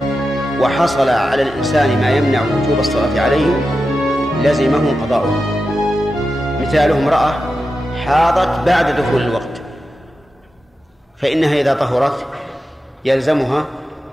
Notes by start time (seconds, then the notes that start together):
Already playing: C#2 C#3 C#4 G#4 C#5 F5 C#6
0.02 F4
0.17 F4 C#5 G#5
0.40 G#4 F5 C#6
0.49 G#4
0.63 F3 G#3 F4 C#5 F5 G#5
0.80 C#4
0.86 G#4 F5 C#6
0.96 F4
1.10 F4 G#4 C#5 G#5
1.27 C#5
1.33 G#4 F5 C#6
1.55 G#1 G#2 D#3 B3 D#4 B4 D#5 G#5
1.72 B3
1.79 G#4 D#5 B5
1.87 D#4
2.01 D#4 F4 G#4 B4 F5 G#5
2.18 B4
2.25 G#4 D#5 B5
2.34 G#4
2.48 C#2 C#3 F3 G#3 D#4 F4 C#5 D#5 G#5
2.71 G#4 F5 C#6
2.79 F4
2.95 F4 G#4 C#5 G#5
3.11 C#5
3.16 C#4 G#4 C#5 F5 C#6
3.26 G#4
3.38 C#3 F#3 A3 B3 A4 B4 C#5 A5
3.55 C#4
3.61 A3 F#4 A4 F#5 C#6
3.71 F#4
3.84 C#4 A4 C#5 A5
4.08 F#4 A4 F#5 C#6
4.16 A4
4.29 D#2 D#3 F3 G3 D#4 F4 A#4 D#5 A#5
4.46 A#3
4.54 F4 G4 F5 G5
4.62 F4
4.78 F4 G4 A#4 D#5 A#5
4.92 A#4
4.99 F4 G4 F5 G5
5.07 G4
5.21 G#1 G#2 D#3 B3 D#4 B4 D#5 G#5
5.38 B3
5.46 G#4 D#5 B5
5.53 D#4
5.67 D#4 G#4 B4 G#5
5.84 B4
5.91 G#4 D#5 B5
5.99 G#4
6.12 C#2 C#3 G#3 F4 C#5 F5
6.30 C#4
6.37 G#4 C#5 F5 G#5
6.45 F4
6.58 F4 C#5 F5
6.76 C#5
6.84 G#4 C#5 F5 G#5
6.96 A#3 A#4
7.07 B1 B2 D#3 F#3 B3 F#4 B4 D#5 F#5 B5
7.25 B3
7.33 B4 F#5 B5
7.42 D#4
7.57 F#4 D#5 F#5 B5
7.74 B4
7.81 B4 F#5 B5
7.90 F#4
8.05 D#3 F#3 F#4 D#5 F#5 B5
8.23 B3
8.29 B4 F#5 B5
8.39 D#4
8.53 F#4 D#5 F#5 B5
8.71 B4
8.77 B4 F#5 B5
8.88 F#4
8.99 B1 B2 B3 F#4 B4 D#5
9.03 D#3 F#3 B3 D#4
9.07 F#4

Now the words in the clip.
وحصل على الإنسان ما يمنع وجوب الصلاة عليه لزمه قضاؤها. مثاله امرأة حاضت بعد دخول الوقت فإنها إذا طهرت يلزمها